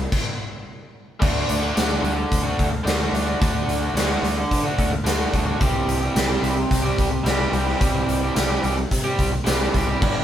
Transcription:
0.12 kick, crash
1.20 D2 D3 A3 D4 F#4, kick, crash
1.49 D2, closed hi-hat
1.60 A3 D4 F#4
1.74 D2 D3 A3 D4 F#4, snare, closed hi-hat, tambourine
1.87 A3 D4 F#4
2.01 D2 D3 A3 D4 F#4, closed hi-hat
2.16 muted overdriven electric guitar stroke
2.32 D2, kick, closed hi-hat
2.43 A3 D4 F#4
2.59 D2, kick, closed hi-hat
2.71 muted overdriven electric guitar stroke
2.84 D2 D3 A3 D4 F#4, snare, closed hi-hat, tambourine
3.11 D2 D3 A3 D4 F#4, closed hi-hat
3.26 A3 D4 F#4
3.40 D2 D3 A3 D4 F#4, kick, closed hi-hat
3.67 D2, closed hi-hat
3.80 A3 D4 F#4
3.94 D2 D3 A3 D4 F#4, snare, closed hi-hat, tambourine
4.09 A3 D4 F#4
4.22 D2 D3 A3 D4 F#4, closed hi-hat
4.37 muted overdriven electric guitar stroke
4.51 D3, kick, closed hi-hat
4.64 A3 D4 F#4
4.78 D2, kick, closed hi-hat
4.92 muted overdriven electric guitar stroke
5.04 D2 D3 A3 D4 F#4, snare, closed hi-hat, tambourine
5.32 D2 D3 A3 D4 F#4, kick, closed hi-hat
5.45 A3 D4 F#4
5.59 C2 C3 E3 G3 C4 G4, kick, closed hi-hat
5.87 C2, closed hi-hat
6.01 G3 C4 G4
6.14 C2 C3 E3 G3 C4 G4, snare, closed hi-hat, tambourine
6.28 G3 C4 G4
6.42 C2 E3 G3 C4 G4, closed hi-hat
6.56 muted overdriven electric guitar stroke
6.71 C2, kick, closed hi-hat
6.82 G3 C4 G4
6.98 C2, kick, closed hi-hat
7.10 muted overdriven electric guitar stroke
7.24 C2 C3 E3 G3 C4 G4, snare, closed hi-hat, tambourine
7.52 C2 E3 G3 C4 G4, closed hi-hat
7.66 G3 C4 G4, snare
7.80 C2 C3 E3 G3 C4 G4, kick, closed hi-hat
8.09 C2, closed hi-hat
8.22 G3 C4 G4
8.34 C2 C3 E3 G3 C4 G4, snare, closed hi-hat, tambourine
8.48 G3 C4 G4
8.62 C2 E3 G3 C4 G4, closed hi-hat
8.77 muted overdriven electric guitar stroke
8.91 C3, kick, closed hi-hat
9.04 G3 C4 G4
9.19 C2, kick, closed hi-hat
9.32 muted overdriven electric guitar stroke
9.44 C2 C3 E3 G3 C4 G4, snare, closed hi-hat, tambourine
9.73 C2 E3 G3 C4 G4, kick, closed hi-hat
9.88 G3 C4 G4
10.01 G1 G2 D3 G3 B3 D4 G4, kick, crash

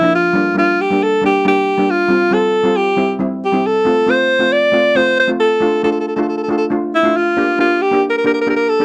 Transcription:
Already playing: E4
0.01 F3 A#3 D4
0.15 F4
0.33 G3 A#3 D4
0.55 G3 A#3 D4 F4
0.81 G4
0.90 G3 A#3 D4
1.03 A4
1.21 G3 A#3 D4
1.26 G4
1.45 G3 A#3 D4 G4
1.78 G3 A#3 D4
1.91 F4
2.08 G3 C4 F4
2.31 G3 C4 F4 A4
2.63 G3 C4 F4
2.76 G4
2.96 G3 C4 E4
3.19 G3 C4 E4
3.45 G4
3.52 G3 C4 E4
3.67 A4
3.85 A3 C4 F4
4.06 A3 C4 F4 C5
4.39 A3 C4 F4
4.53 D5
4.72 A3 C4 F4
4.95 A3 C4 F4 C5
5.20 C5
5.27 A3 C4 F4
5.40 A4
5.60 A3 D4 F4
5.83 A3 D4 F4 A4
5.92 A4
6.00 A4
6.08 A4
6.16 A3 D4 F4 A4
6.22 A4
6.29 A4
6.37 A4
6.43 A4
6.48 A3 D4 F4 A4
6.57 A4
6.70 A3 D4 F4
6.95 E4
7.03 A3 D4 F4
7.17 F4
7.37 A#3 D4 G4
7.59 A#3 D4 F4 G4
7.82 G4
7.91 A#3 D4 G4
8.10 A#4
8.18 A#4
8.24 A#3 D4 G4 A#4
8.34 A#4
8.41 A#4
8.47 A#3 D4 G4 A#4
8.56 A#4
8.69 A4
8.80 A#3 D4 G4

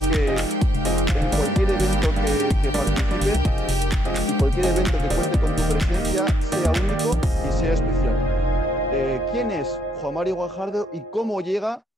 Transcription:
Already playing: F1 G#3 D#4 G4 A#4 D5 F5 G5
0.04 C5, closed hi-hat
0.14 kick, clap, closed hi-hat
0.27 F3 C4 F4 G#4 D#5, closed hi-hat
0.38 clap, open hi-hat
0.51 closed hi-hat
0.61 kick, closed hi-hat
0.74 F1, closed hi-hat
0.85 F3 C4 F4 G#4 D#5, open hi-hat
0.98 closed hi-hat
1.09 C4 F4 G#4 F5, kick, clap, closed hi-hat
1.22 F1, closed hi-hat
1.32 G1 G2 A#3 D4 G4 D5, open hi-hat
1.42 G4, closed hi-hat
1.47 G5
1.55 G2 A#3 D4 G4 A#4 D5, kick, closed hi-hat
1.69 closed hi-hat
1.80 G1, open hi-hat
1.93 closed hi-hat
2.03 kick, clap, closed hi-hat
2.16 G2 A#3 D4 G4 F5, closed hi-hat
2.27 open hi-hat
2.40 closed hi-hat
2.50 G1, kick, closed hi-hat
2.64 closed hi-hat
2.74 G2 A#3 D4 G4 D5, open hi-hat
2.87 G1, closed hi-hat
2.98 G2 A#3 D4 G4 D5, kick, clap, closed hi-hat
3.11 G2 A#3 D4 G4 D5, closed hi-hat
3.21 G1, open hi-hat
3.34 C2, closed hi-hat
3.45 F3 C4 D#4 F4 G#4 D#5, kick, closed hi-hat
3.56 G#3, closed hi-hat
3.62 C5
3.69 F1, open hi-hat
3.82 closed hi-hat
3.89 F5, kick, clap, closed hi-hat
4.05 F3 C4 F4 G#4 D#5, closed hi-hat
4.16 clap, open hi-hat
4.29 closed hi-hat
4.39 kick, closed hi-hat
4.52 F1, closed hi-hat
4.63 F3 C4 F4 G#4 D#5, open hi-hat
4.76 closed hi-hat
4.87 C4 F4 G#4 F5, kick, clap, closed hi-hat
5.00 F1, closed hi-hat
5.10 D#1 D#3 A#3 D#4 G4 D5, open hi-hat
5.23 closed hi-hat
5.34 D#3 A#3 D#4 G4 A#4 D5, kick, closed hi-hat
5.47 D5, closed hi-hat
5.57 D#1, open hi-hat
5.71 G5, closed hi-hat
5.81 kick, clap, closed hi-hat
5.94 D#3 A#3 D#4 G4 D#5, open hi-hat
6.05 open hi-hat
6.18 closed hi-hat
6.28 kick, clap, closed hi-hat
6.41 closed hi-hat
6.52 D#3 A#3 D#4 G4 D5, open hi-hat
6.65 D#2, closed hi-hat
6.76 D#3 A#3 D#4 G4 D5, kick, clap, closed hi-hat
6.89 D#3 A#3 D#4 G4 D5, closed hi-hat
6.99 open hi-hat
7.12 A#1, closed hi-hat
7.23 F1 C4 F4 G#4 D#5, kick, floor tom, open hi-hat, impact
7.31 C5
7.38 D#5
7.45 G#5

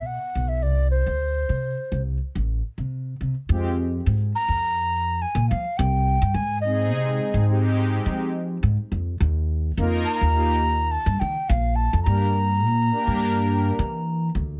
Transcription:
Already playing: B2
0.06 F#5
0.35 B1
0.48 E5
0.62 C2 D5
0.91 C5
1.06 D2
1.49 C3
1.92 C2
2.35 A1
2.78 C3
3.21 C3
3.48 F2 G#3 C4 F4 G4
4.06 G#2
4.35 A#5
4.48 F2
5.22 G#5
5.35 A#2
5.49 F3 F5
5.77 C2 G5
6.22 G2
6.34 G#2 G#5
6.61 G#3 C4 D#4 G#4 D#5
6.92 C3
7.34 G#2
7.49 G#3 C4 D#4 G4
8.06 F3
8.63 G#2
8.92 F2
9.20 D#2
9.77 F2 A#3 D#4 F4 A#4
10.05 A#5
10.21 D#2
10.34 A#3 D#4 F4 G4
10.91 A5
11.06 G2
11.20 D#3 G5
11.49 A#1 F5
11.76 A5
11.93 F2
12.03 G2 A#3 D4 G4 A#4 A#5
12.64 A#2
12.91 A#3 D4 G4 A#4
13.07 G2
13.79 E3
14.35 D2

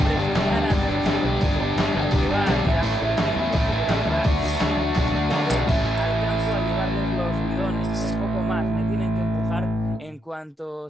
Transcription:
Already playing: G2 D3
0.00 G1 G3 B3 D4 G4
0.15 G1 G2 D3 G3 B3 D4
0.19 G4
0.33 E1 G2 D3 G3 B3, snare, open hi-hat
0.37 D4 G4
0.50 D2 G2 D3 G3
0.54 B3 D4 G4
0.69 G1 G2 D3 G3 B3 D4 G4, kick, open hi-hat
0.87 G1 G2 D3 G3 B3 D4
0.91 G4
1.04 G1 G2 D3 G3 D4, snare, open hi-hat
1.08 B3 G4
1.22 B1 G2 D3 G3 B3 D4 G4
1.41 G1 G2 D3 G3 B3, kick, open hi-hat
1.46 D4 G4
1.59 G1 G2 D3 G3 B3 D4 G4
1.76 G1 G2 D3 G3 B3, snare, open hi-hat
1.80 D4 G4
1.94 G1 G2 D3 G3 B3 D4 G4
2.11 E1 G2 D3 G3 B3 D4 G4, kick, open hi-hat
2.29 G1 G2 D3 G3 B3 D4
2.33 G4
2.46 B1 G2 D3 G3 B3 D4, snare, open hi-hat
2.51 G4
2.65 A1 A2 E3 A3 C#4 E4, kick
2.82 A1 A2 E3 A3 C#4 E4, open hi-hat
3.00 A1 A2 E3 A3 C#4 E4
3.17 G1 A2 E3 A3 C#4 E4, snare, open hi-hat
3.35 E2 A2 E3 A3 C#4 E4
3.53 A1 A2 E3 A3 C#4 E4, kick, open hi-hat
3.69 A1 A2 E3 A3 C#4 E4
3.88 A1 A2 E3 A3, snare, open hi-hat
3.92 C#4 E4
4.05 D2 A2 E3 A3
4.10 C#4 E4
4.24 D2 D3 A3 D4 F#4, kick, open hi-hat
4.43 D2 D3 A3 D4 F#4
4.60 D2 D3 A3 D4 F#4, snare, open hi-hat
4.77 D2 D3 A3 D4 F#4
4.95 B1 D3 A3 D4 F#4, kick, snare, open hi-hat
5.13 D2 D3 A3 D4 F#4
5.30 D3 A3 D4 F#4, snare, open hi-hat
5.47 B1 D3 A3 D4 F#4, snare
5.65 A1 A2 E3 A3 C#4 E4, kick, crash

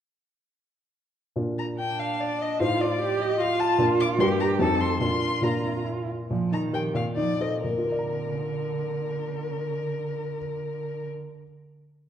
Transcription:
1.36 A#2 D4 F4 A#4
1.59 A#5
1.79 D4 G5
1.99 F5
2.20 D5
2.41 D#5
2.60 A2 D#4 F4 C5 F5
2.80 D5
3.02 G4
3.21 D#5
3.40 F4 F5
3.60 A5
3.78 A#2 D4 F4 A#4
4.00 D6
4.18 G2 D4 G4 A#4 C6
4.40 A#5
4.59 F2 D#4 F#4 A4 C5 A5
4.80 C6
5.00 A#2 D4 F4 A#4 C6
5.41 A#2 D4 F4 A#4 A#5
6.30 A#2 F3
6.52 D#3 D#4 A#5
6.73 G4 A#4 G5
6.94 A#2 F5
7.16 F3 D#4 D5
7.41 A4 C5 D#5
7.63 A#2 D3 A#4
7.70 A#3
7.78 F4
7.85 A#4
7.92 D5
7.99 A#5

